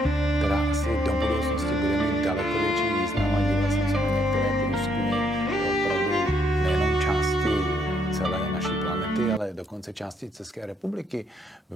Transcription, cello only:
X:1
M:4/4
L:1/16
Q:1/4=77
K:Dphr
V:1 name="Cello"
D4 C4 D4 F4 | D4 C4 B,4 G3 F | ^F12 z2 A,2 |]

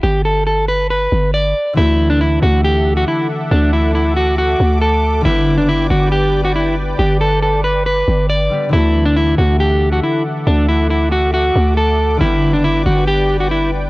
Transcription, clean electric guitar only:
X:1
M:4/4
L:1/16
Q:1/4=138
K:D
V:1 name="Clean electric guitar"
G2 A2 A2 B2 B4 d4 | E3 D E2 F2 G3 F E2 z2 | D2 E2 E2 F2 F4 A4 | E3 D E2 F2 G3 F E2 z2 |
G2 A2 A2 B2 B4 d4 | E3 D E2 F2 G3 F E2 z2 | D2 E2 E2 F2 F4 A4 | E3 D E2 F2 G3 F E2 z2 |]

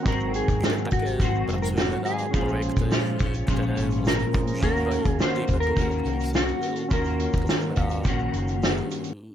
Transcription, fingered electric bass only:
X:1
M:4/4
L:1/16
Q:1/4=105
K:Ebdor
V:1 name="Fingered electric bass" clef=bass
A,,,3 A,,, A,,2 A,,,2 A,,,2 F,,,4 z2 | B,,,3 B,,, B,,2 B,,,2 B,,,2 A,,,4 z2 | E,,3 E,, E,2 E,,2 E,,2 C,,4 z2 | E,,3 E,, E,2 E,,2 B,,,2 G,,,4 z2 |]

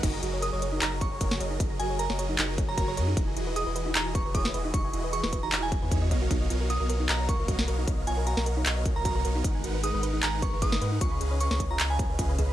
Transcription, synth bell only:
X:1
M:4/4
L:1/16
Q:"Swing 16ths" 1/4=153
K:F#
V:1 name="Synth bell"
z4 d' z3 a z c' z4 z | z2 g z a z6 a a a z2 | z4 d' z3 a z c' z d'4 | c' z3 c' c' z a a g4 z3 |
z4 d' z3 a z c' z4 z | z2 g z a z6 a a a z2 | z4 d' z3 a z c' z d'4 | c' z3 c' c' z a a g4 z3 |]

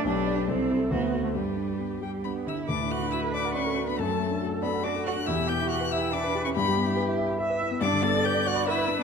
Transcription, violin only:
X:1
M:3/4
L:1/16
Q:1/4=140
K:G
V:1 name="Violin"
B4 c4 c4 | B6 g2 b2 e'2 | [K:D] d'2 f'2 e'2 d'2 c'3 b | a4 z2 b2 d'2 f'2 |
e'2 g'2 f'2 e'2 d'3 c' | b4 z8 | [K:G] d'2 a'2 g'2 f'2 e'3 z |]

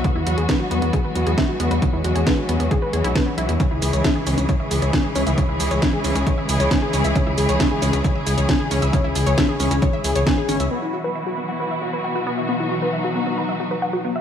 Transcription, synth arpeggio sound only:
X:1
M:4/4
L:1/16
Q:1/4=135
K:C#m
V:1 name="Synth arpeggio sound"
B, E F G B F B, B, G B F G e F B, B | B, E F G B F B, B, G B G E B, B, E E | C E G c e G C C c e G c g G C e | C E G c e G C C c e G c g G C e |
C E G c e G C C c e G c g G C e | C E G c e G C C c e G c g G C e | B, E F B e F B, B, B e F B f F B, e | B, E F B e F B, B, B e F B f F B, e |]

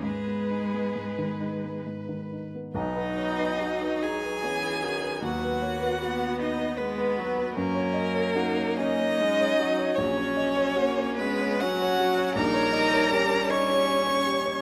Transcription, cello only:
X:1
M:3/4
L:1/8
Q:1/4=76
K:G#m
V:1 name="Cello"
G,4 z2 | [K:B] D3 G3 | F3 D B,2 | A,3 D3 |
C3 B, F2 | [K:D#phr] A3 c3 |]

